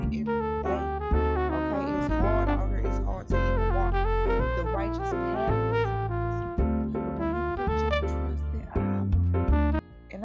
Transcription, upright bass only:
X:1
M:3/4
L:1/8
Q:"Swing" 1/4=165
K:Dm
V:1 name="Upright bass" clef=bass
D,,6 | D,,4- (3D,, C,, A,,, | G,,,4- G,,, z | F,,,6 |
B,,,6 | A,,,4- A,,, z | D,,4- D,, z | D,,4- D,, z |
[K:Dphr] G,,2 F,,2 D,,2 |]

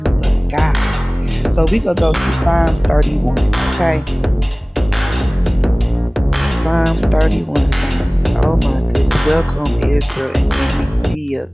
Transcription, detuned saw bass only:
X:1
M:4/4
L:1/8
Q:"Swing 16ths" 1/4=172
K:Fm
V:1 name="Detuned saw bass" clef=bass
F,,,2 z A,,,2 F,,,2 E,,,- | E,,,2 z A,,, C,,3 F,,,- | F,,,3 A,,, C,,2 z F,,,- | F,,, z2 A,,,2 C,, F,,,2 |
B,,,2 z D,,2 B,,,2 A,,,- | A,,,2 z D,, F,,,3 B,,,- | B,,,3 D,, F,,,2 z B,,,- | B,,, z2 D,,2 F,,, B,,,2 |]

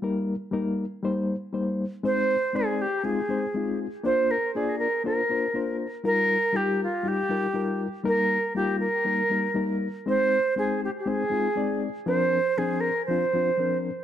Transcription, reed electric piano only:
X:1
M:4/4
L:1/8
Q:1/4=120
K:Eb
V:1 name="Reed electric piano"
[G,B,EB] z [G,B,EB] z [G,B,Ec] z [G,B,Ec] z | [A,CEc] z [A,CEd] z [A,CEF] [A,CEc] [A,CEF] z | [B,DFc] z [B,DFd] z [B,DFc] [B,DFc] [B,DFc] z | [G,EFB] z [G,EFG] z [G,EFG] [G,EFB] [G,EFB] z |
[G,B,EB] z [G,B,EF] z [G,B,EB] [G,B,EB] [G,B,EB] z | [A,CEc] z [A,CEc] z [A,CEc] [A,CEF] [A,CEd] z | [F,CDB] z [F,CDA] z [F,CDF] [F,CDF] [F,CDB] z |]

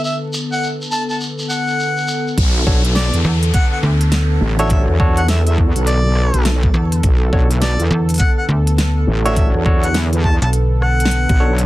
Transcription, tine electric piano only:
X:1
M:4/4
L:1/16
Q:"Swing 16ths" 1/4=103
K:Bm
V:1 name="Tine electric piano"
z16 | z2 [DFAc] z12 [DFAc]- | [DFAc]2 [DFAc] z12 z | z2 [DFAc] z12 [DFAc]- |
[DFAc]2 [DFAc] z8 z3 [DFAc] z |]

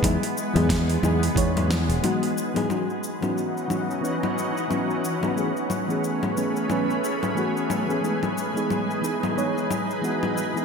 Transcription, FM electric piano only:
X:1
M:4/4
L:1/16
Q:"Swing 16ths" 1/4=90
K:E
V:1 name="FM electric piano"
[E,G,B,DG] z2 [E,G,B,DG]3 [E,G,B,DG]2 [E,G,B,Dc]2 z2 [E,G,B,DF]3 [E,G,B,DG] | [E,B,CDF] z2 [E,B,CDF]3 [E,B,CDF]2 [E,B,CDB]2 z2 [E,B,CDF]3 [E,B,CDF] | [E,A,B,CG] z2 [E,A,B,CG]3 [E,A,B,CG]2 [E,A,B,CB]2 z2 [E,A,B,CF]3 [E,A,B,CG] | [E,G,B,DG] z2 [E,G,B,DG]3 [E,G,B,DG]2 [E,G,B,Dc]2 z2 [E,G,B,DF]3 [E,G,B,DG] |]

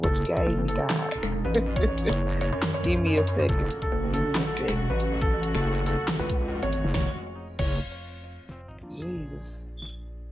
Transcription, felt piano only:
X:1
M:4/4
L:1/16
Q:"Swing 16ths" 1/4=139
K:F#m
V:1 name="Felt piano"
A3 A3 A3 A3 z B3 | c3 c3 c3 c3 z c3 | A3 A3 A3 A3 z B3 | A3 A3 A3 B3 z c3 |
c z4 z c2 z8 |]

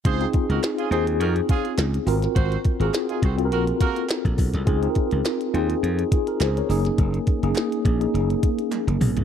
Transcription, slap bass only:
X:1
M:4/4
L:1/16
Q:"Swing 16ths" 1/4=104
K:Db
V:1 name="Slap bass" clef=bass
D,,2 z D,, z2 E,,2 F,,2 z2 D,,2 A,,,2 | A,,,2 z A,,, z2 C,,2 B,,,2 z3 B,,, _C,, =C,, | D,,2 z D,, z2 E,,2 F,,2 z2 D,,2 G,,,2 | G,,,2 z G,,, z2 B,,,2 G,,,2 z3 G,,, _C,, =C,, |]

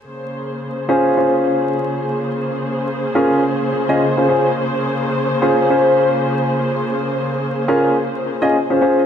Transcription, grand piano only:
X:1
M:4/4
L:1/16
Q:"Swing 16ths" 1/4=106
K:Bbm
V:1 name="Grand piano"
z6 [DFAc]2 [DFAc]8- | [DFAc]6 [DFAB]2 z3 [DFAe] z [DFAc] [DFAc] z | z6 [DFAc]2 [DFAc]8- | [DFAc]6 [DFAB]2 z3 [DFAe] z [DFAc] [DFAc] z |]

